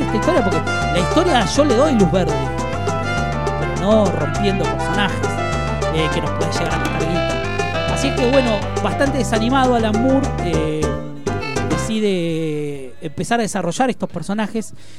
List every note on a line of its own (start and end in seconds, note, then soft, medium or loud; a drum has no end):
0.00 0.31 C2 loud
0.00 0.17 E3 medium
0.00 0.17 E4 medium
0.00 0.48 E4 medium
0.00 0.18 E5 medium
0.08 0.23 B4 medium
0.08 high conga soft
0.08 low agogo loud
0.08 maracas soft
0.22 0.46 B3 medium
0.22 0.47 B4 medium
0.22 0.37 C5 loud
0.22 0.47 B5 medium
0.22 cowbell medium
0.22 high conga loud
0.22 low timbale medium
0.22 maracas medium
0.36 0.78 G1 loud
0.36 0.51 F5 loud
0.36 cowbell medium
0.36 low agogo medium
0.36 maracas soft
0.51 0.64 B3 medium
0.51 0.65 B4 medium
0.51 0.64 B4 medium
0.51 0.58 E5 loud
0.51 0.64 B5 medium
0.51 cowbell loud
0.51 high conga soft
0.51 low conga medium
0.51 low agogo loud
0.51 maracas medium
0.66 0.91 F3 medium
0.66 0.91 F4 loud
0.66 1.07 B4 medium
0.66 0.95 D5 medium
0.66 0.94 F5 loud
0.66 0.91 F5 loud
0.66 maracas soft
0.81 1.49 D2 medium
0.81 cowbell medium
0.81 high conga medium
0.81 low timbale medium
0.81 low agogo medium
0.81 maracas medium
0.96 1.20 A3 medium
0.96 1.51 F4 medium
0.96 1.20 A4 medium
0.96 1.40 A4 medium
0.96 1.24 D5 loud
0.96 1.20 A5 medium
0.96 cowbell medium
0.96 high conga medium
0.96 maracas soft
1.11 cowbell loud
1.11 high conga soft
1.11 low agogo loud
1.11 maracas medium
1.26 1.38 F3 loud
1.26 1.38 F4 loud
1.26 1.33 C5 medium
1.26 1.38 F5 loud
1.26 high conga soft
1.26 low agogo medium
1.26 maracas soft
1.40 1.53 A3 medium
1.40 1.47 A4 medium
1.40 1.53 A4 medium
1.40 1.53 A5 medium
1.40 cowbell medium
1.40 high conga medium
1.40 low timbale medium
1.40 maracas medium
1.54 1.96 G1 medium
1.54 2.10 B3 medium
1.54 1.79 D4 medium
1.54 2.10 D4 medium
1.54 2.10 G4 medium
1.54 1.80 D5 medium
1.54 1.80 D6 medium
1.54 cowbell medium
1.54 maracas soft
1.70 cowbell loud
1.70 high conga soft
1.70 low agogo loud
1.70 maracas medium
1.85 2.09 F4 medium
1.85 2.09 F5 medium
1.85 2.09 F6 medium
1.85 high conga soft
1.85 high timbale loud
1.85 low agogo medium
1.85 maracas soft
1.99 2.67 C2 medium
1.99 cowbell medium
1.99 high conga soft
1.99 low timbale medium
1.99 low agogo loud
1.99 maracas medium
2.14 2.26 G3 medium
2.14 2.26 G4 medium
2.14 2.26 G5 medium
2.14 low timbale medium
2.14 maracas soft
2.29 2.53 E3 medium
2.29 2.53 E4 medium
2.29 2.84 E4 medium
2.29 2.42 A4 loud
2.29 2.53 E5 medium
2.29 cowbell loud
2.29 high conga soft
2.29 low agogo medium
2.29 maracas medium
2.43 2.57 B4 medium
2.43 high conga soft
2.43 low agogo loud
2.43 maracas soft
2.58 2.82 B3 medium
2.58 2.83 B4 medium
2.58 2.73 C5 medium
2.58 2.83 B5 medium
2.58 cowbell medium
2.58 high conga loud
2.58 low timbale medium
2.58 maracas medium
2.73 3.14 G1 loud
2.73 2.88 F5 medium
2.73 cowbell medium
2.73 low agogo medium
2.73 maracas soft
2.87 3.00 B3 medium
2.87 3.00 B4 medium
2.87 3.01 B4 medium
2.87 3.03 E5 loud
2.87 3.00 B5 medium
2.87 cowbell loud
2.87 high conga soft
2.87 low conga medium
2.87 low agogo loud
2.87 maracas medium
3.02 3.26 F3 loud
3.02 3.26 F4 medium
3.02 3.43 B4 medium
3.02 3.31 D5 medium
3.02 3.30 F5 loud
3.02 3.27 F5 medium
3.02 high conga soft
3.02 maracas soft
3.17 3.85 D2 medium
3.17 cowbell medium
3.17 high conga medium
3.17 low timbale medium
3.17 low agogo medium
3.17 maracas medium
3.32 3.56 A3 medium
3.32 3.87 F4 medium
3.32 3.56 A4 medium
3.32 3.75 A4 medium
3.32 3.61 D5 loud
3.32 3.56 A5 medium
3.32 cowbell medium
3.32 high conga medium
3.32 maracas soft
3.47 cowbell loud
3.47 low agogo loud
3.47 maracas medium
3.61 3.73 F3 loud
3.61 3.73 F4 loud
3.61 3.76 C5 loud
3.61 3.74 F5 loud
3.61 high conga soft
3.61 low agogo medium
3.61 maracas soft
3.76 3.88 A3 medium
3.76 3.88 A4 medium
3.76 3.83 A4 medium
3.76 3.88 A5 medium
3.76 cowbell medium
3.76 high conga medium
3.76 low timbale medium
3.76 maracas medium
3.90 4.31 G1 loud
3.90 4.04 C4 medium
3.90 4.15 D4 medium
3.90 4.15 D5 medium
3.90 4.15 D6 medium
3.90 cowbell medium
3.90 high conga soft
3.90 maracas soft
4.05 4.20 D4 loud
4.05 cowbell loud
4.05 high conga soft
4.05 low agogo loud
4.05 maracas medium
4.20 4.35 E4 loud
4.20 4.44 F4 medium
4.20 4.44 F5 medium
4.20 4.44 F6 medium
4.20 high conga soft
4.20 low agogo medium
4.20 maracas soft
4.34 5.03 C2 loud
4.34 4.57 F4 loud
4.34 cowbell medium
4.34 high conga soft
4.34 low timbale medium
4.34 low agogo loud
4.34 maracas medium
4.49 4.61 G3 medium
4.49 4.62 G4 medium
4.49 4.62 G5 medium
4.49 high conga medium
4.49 maracas soft
4.64 4.88 E3 medium
4.64 4.78 E4 medium
4.64 4.89 E4 medium
4.64 4.71 A4 loud
4.64 4.89 E5 medium
4.64 cowbell loud
4.64 high conga soft
4.64 low agogo medium
4.64 maracas medium
4.78 5.20 E4 medium
4.78 5.20 G4 medium
4.78 5.06 B4 loud
4.78 high conga soft
4.78 low agogo loud
4.78 maracas soft
4.94 5.18 B3 medium
4.94 5.18 B4 medium
4.94 5.18 B5 medium
4.94 cowbell medium
4.94 high conga loud
4.94 low timbale medium
4.94 maracas medium
5.07 5.49 G1 loud
5.07 5.21 C5 medium
5.07 cowbell medium
5.07 high conga soft
5.07 low agogo medium
5.07 maracas soft
5.21 5.35 B3 medium
5.21 5.35 B4 medium
5.21 5.37 B4 medium
5.21 5.78 D5 medium
5.21 5.37 F5 loud
5.21 5.35 B5 medium
5.21 cowbell loud
5.21 high conga soft
5.21 low conga medium
5.21 low agogo loud
5.21 maracas medium
5.36 5.62 F3 medium
5.36 5.62 F4 medium
5.36 5.79 B4 medium
5.36 5.78 E5 loud
5.36 5.62 F5 loud
5.36 high conga soft
5.36 maracas soft
5.52 6.20 D2 loud
5.52 cowbell medium
5.52 high conga medium
5.52 low timbale medium
5.52 low agogo medium
5.52 maracas medium
5.67 5.91 A3 medium
5.67 5.92 A4 medium
5.67 5.92 A5 medium
5.67 cowbell medium
5.67 high conga medium
5.67 maracas soft
5.81 5.97 F4 medium
5.81 5.97 A4 medium
5.81 5.88 D5 loud
5.81 cowbell loud
5.81 high conga soft
5.81 low agogo loud
5.81 maracas medium
5.96 6.09 F3 loud
5.96 6.09 F4 loud
5.96 6.26 F4 medium
5.96 6.38 A4 medium
5.96 6.17 C5 loud
5.96 6.09 F5 loud
5.96 high conga soft
5.96 low agogo medium
5.96 maracas soft
6.11 6.23 A3 medium
6.11 6.23 A4 medium
6.11 6.24 A5 medium
6.11 cowbell medium
6.11 high conga medium
6.11 high timbale medium
6.11 maracas medium
6.19 6.26 C5 medium
6.19 high timbale medium
6.26 6.53 G1 loud
6.26 6.50 D4 medium
6.26 6.81 D4 medium
6.26 6.81 F4 medium
6.26 6.85 B4 medium
6.26 6.50 D5 medium
6.26 6.50 D6 medium
6.26 cowbell medium
6.26 maracas soft
6.41 cowbell loud
6.41 high conga soft
6.41 low agogo loud
6.41 maracas medium
6.51 low timbale medium
6.55 6.69 B1 medium
6.55 6.62 D4 loud
6.55 6.79 F4 medium
6.55 6.80 F5 medium
6.55 6.80 F6 medium
6.55 high bongo medium
6.55 high conga soft
6.55 low agogo medium
6.55 maracas soft
6.60 low timbale medium
6.66 7.38 C2 loud
6.66 high bongo medium
6.70 6.84 B3 medium
6.70 6.98 D4 loud
6.70 cowbell medium
6.70 high conga soft
6.70 low agogo loud
6.70 maracas medium
6.76 low bongo medium
6.80 low timbale medium
6.85 6.97 G3 medium
6.85 7.12 C4 loud
6.85 6.97 G4 medium
6.85 6.97 G5 medium
6.85 low bongo medium
6.85 high conga medium
6.85 maracas soft
6.89 low timbale loud
6.99 7.24 E3 medium
6.99 7.24 E4 medium
6.99 7.24 E5 medium
6.99 cowbell loud
6.99 high conga soft
6.99 low agogo medium
6.99 maracas medium
7.14 7.45 E4 loud
7.14 high conga soft
7.14 low agogo loud
7.14 maracas soft
7.29 7.53 G3 medium
7.29 7.54 G4 medium
7.29 7.54 B4 medium
7.29 cowbell medium
7.29 high conga loud
7.29 low timbale medium
7.29 maracas medium
7.43 7.85 G1 medium
7.43 7.58 F4 loud
7.43 cowbell medium
7.43 low agogo medium
7.43 maracas soft
7.58 7.71 F3 medium
7.58 7.72 F4 loud
7.58 7.71 F4 medium
7.58 7.71 F5 medium
7.58 cowbell loud
7.58 high conga soft
7.58 low conga medium
7.58 low agogo loud
7.58 maracas medium
7.73 7.85 B3 medium
7.73 8.15 E4 loud
7.73 7.85 B4 medium
7.73 7.86 D5 medium
7.73 high conga soft
7.73 low conga medium
7.73 maracas soft
7.87 8.56 D2 loud
7.87 8.00 B3 medium
7.87 8.01 B4 medium
7.87 8.01 D5 medium
7.87 cowbell medium
7.87 high conga medium
7.87 low timbale medium
7.87 low agogo medium
7.87 maracas medium
8.03 8.27 F3 medium
8.03 8.27 F4 medium
8.03 8.27 F5 medium
8.03 cowbell medium
8.03 high conga medium
8.03 maracas soft
8.17 8.32 D4 loud
8.17 cowbell loud
8.17 high conga soft
8.17 low agogo loud
8.17 maracas medium
8.32 8.56 A3 medium
8.32 8.60 D4 loud
8.32 8.57 A4 medium
8.32 8.57 C5 medium
8.32 high conga soft
8.32 low agogo medium
8.32 maracas soft
8.47 cowbell medium
8.47 high conga medium
8.47 low timbale medium
8.47 maracas medium
8.61 9.02 G1 loud
8.61 9.17 G3 medium
8.61 8.86 B3 medium
8.61 8.86 B4 medium
8.61 8.86 D5 medium
8.61 cowbell medium
8.61 maracas soft
8.76 cowbell loud
8.76 high conga soft
8.76 low agogo loud
8.76 maracas medium
8.91 9.03 F3 loud
8.91 9.03 F4 loud
8.91 9.03 F5 medium
8.91 high conga soft
8.91 low agogo medium
8.91 maracas soft
9.05 9.73 C2 loud
9.05 9.30 B3 medium
9.05 9.30 B4 medium
9.05 9.30 D5 medium
9.05 cowbell medium
9.05 high conga soft
9.05 low timbale medium
9.05 low agogo loud
9.05 maracas medium
9.20 high conga medium
9.20 maracas soft
9.35 9.59 E3 medium
9.35 9.60 E4 medium
9.35 9.60 E5 medium
9.35 cowbell loud
9.35 high conga soft
9.35 low agogo medium
9.35 maracas medium
9.49 high conga soft
9.49 low agogo loud
9.49 maracas soft
9.64 9.89 G3 medium
9.64 9.89 G4 medium
9.64 9.89 B4 medium
9.64 cowbell medium
9.64 high conga loud
9.64 low timbale medium
9.64 maracas medium
9.79 10.20 G1 loud
9.79 cowbell medium
9.79 high conga soft
9.79 low agogo medium
9.79 maracas soft
9.94 10.06 F3 medium
9.94 10.06 F4 medium
9.94 10.06 F5 medium
9.94 cowbell loud
9.94 high conga soft
9.94 low conga medium
9.94 low agogo loud
9.94 maracas medium
10.09 10.21 B3 medium
10.09 10.21 B4 medium
10.09 10.21 D5 medium
10.09 high conga soft
10.09 low conga medium
10.09 maracas soft
10.22 10.50 D2 loud
10.22 10.36 B3 medium
10.22 10.36 B4 medium
10.22 10.36 D5 medium
10.22 cowbell medium
10.22 high conga medium
10.22 low timbale medium
10.22 low agogo loud
10.22 maracas medium
10.38 10.50 F3 medium
10.38 10.50 F4 medium
10.38 10.51 F5 medium
10.38 cowbell medium
10.38 high conga medium
10.38 maracas soft
10.52 10.63 D2 loud
10.52 10.62 A4 medium
10.52 10.63 C5 loud
10.52 10.63 D5 loud
10.52 cowbell loud
10.52 high conga loud
10.52 high timbale loud
10.52 maracas loud
10.82 10.93 D2 loud
10.82 10.92 A4 medium
10.82 10.92 C5 medium
10.82 10.92 D5 loud
10.82 cowbell loud
10.82 high conga loud
10.82 high timbale loud
10.82 maracas loud
11.26 11.37 G1 loud
11.26 11.36 F4 loud
11.26 11.36 G4 loud
11.26 11.36 B4 loud
11.26 cowbell loud
11.26 high conga loud
11.26 high timbale loud
11.26 maracas loud
11.41 11.55 A4 loud
11.56 11.67 G1 loud
11.56 11.65 F4 medium
11.56 11.65 G4 medium
11.56 11.63 G4 medium
11.56 11.65 B4 medium
11.56 cowbell loud
11.56 high conga loud
11.56 high timbale loud
11.56 maracas loud
11.70 11.84 C2 loud
11.70 11.84 C3 medium
11.70 11.84 G3 medium
11.70 11.84 B3 medium
11.70 11.84 C4 medium
11.70 11.84 E4 medium
11.70 11.84 G4 loud
11.70 11.84 C5 medium
11.70 low bongo loud
11.70 low conga loud
11.70 low timbale loud
11.70 maracas loud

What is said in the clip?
esta historia, porque la historia yo le doy luz verde, eh, pero, pero no rompiendo personajes que nos puede llegar a costar guita. Así es que bueno, bastante desanimado Alan Moore eh, eh, decide empezar a desarrollar estos personajes.